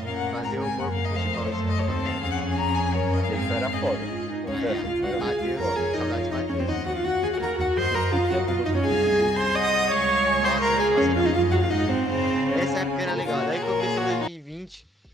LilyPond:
<<
  \new Staff \with { instrumentName = "Violin" } { \time 3/4 \key f \phrygian \tempo 4 = 165 f''16 ges''8 aes''16 bes''8 aes''8 \tuplet 3/2 { ges''8 f''8 ees''8 } | f''8 ees''16 des''16 c''8 ees''16 des''16 c''8 f''8 | \key des \major f''16 ges''8 aes''16 bes''8 aes''8 des''8 ees''16 f''16 | f''4 ees''4. r8 |
f''8 f''8 f''8 f''8 f''8 f''8 | des''8 des''8 des''8 des''8 des''8 des''8 | ges''8 ges''8 ges''8 ges''8 ges''8 ges''8 | ees''8 ees''8 ees''8 ees''8 ees''8 ees''8 |
f''8 ees''8 aes''4 ges''4 | f''8 f''8 aes''8 ees''8 f''4 | f''4 ees''8 f''8 ges''4 | f''4 f''8 aes''16 ges''16 aes''8 bes''16 aes''16 |
\key bes \minor des''4 des''2 | }
  \new Staff \with { instrumentName = "Violin" } { \time 3/4 \key f \phrygian bes'4 bes'4 bes'4 | c''4 a'4 a'4 | \key des \major aes'2 bes'4 | aes'4 aes'4. r8 |
des''8 f''16 ees''16 f''8 ges''16 f''16 aes''8 f''8 | bes''8 aes''8 ees''8 f''8 ees''8 des''16 c''16 | ees''8 ges''16 f''16 ges''8 aes''16 ges''16 bes''8 ges''8 | c'''8 bes''8 f''8 ges''8 f''8 ees''16 des''16 |
aes''4. c'''8 ees'''4 | des'''4. c'''8 bes''8 aes''8 | des''8 f''16 ees''16 f''8 ges''16 f''16 ees''8 c''8 | c''4 des''4 r4 |
\key bes \minor f'16 ges'8 aes'16 bes'8 aes'8 \tuplet 3/2 { ges'8 f'8 ees'8 } | }
  \new Staff \with { instrumentName = "Viola" } { \time 3/4 \key f \phrygian des'4 c'4 bes4 | a2 c'4 | \key des \major des'2 des'4 | c'4 c'16 des'8 ees'16 f'8 ees'8 |
des'8 f'16 ees'16 f'8 ges'16 f'16 aes'8 f'8 | bes'8 aes'8 ees'8 f'8 ees'8 des'16 c'16 | ees'8 ges'16 f'16 ges'8 aes'16 ges'16 bes'8 ges'8 | c''8 bes'8 f'8 ges'8 f'8 ees'16 des'16 |
aes'4. c''8 ees''4 | des''4. c''8 bes'8 aes'8 | des'8 f'16 ees'16 f'8 ges'16 f'16 ees'8 c'8 | c'4 des'4 r4 |
\key bes \minor bes4 bes2 | }
  \new Staff \with { instrumentName = "Cello" } { \clef bass \time 3/4 \key f \phrygian bes,4 aes,4 ges,4 | f,4 ges,4 ees,4 | \key des \major f,2 ges,4 | aes,2~ aes,8 r8 |
des,8 des,8 des,8 des,8 des,8 des,8 | f,8 f,8 f,8 f,8 f,8 f,8 | ees,8 ees,8 ees,8 ees,8 ees,8 ees,8 | ges,8 ges,8 ges,8 ges,8 ges,8 ges,8 |
c,2. | des,2. | f,4 ges,4 aes,4 | des2~ des8 r8 |
\key bes \minor bes,2. | }
>>